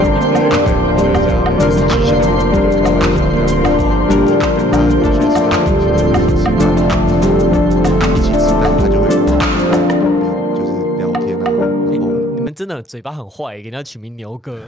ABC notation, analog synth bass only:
X:1
M:4/4
L:1/16
Q:"Swing 16ths" 1/4=96
K:Gm
V:1 name="Analog synth bass" clef=bass
G,,, z3 D,,,6 F,,,6- | F,,,4 D,,,4 G,,,2 G,,, z3 B,,,2 | G,,, z3 D,,,6 F,,,6- | F,,,4 D,,,4 G,,,2 z C,, z4 |
z16 |]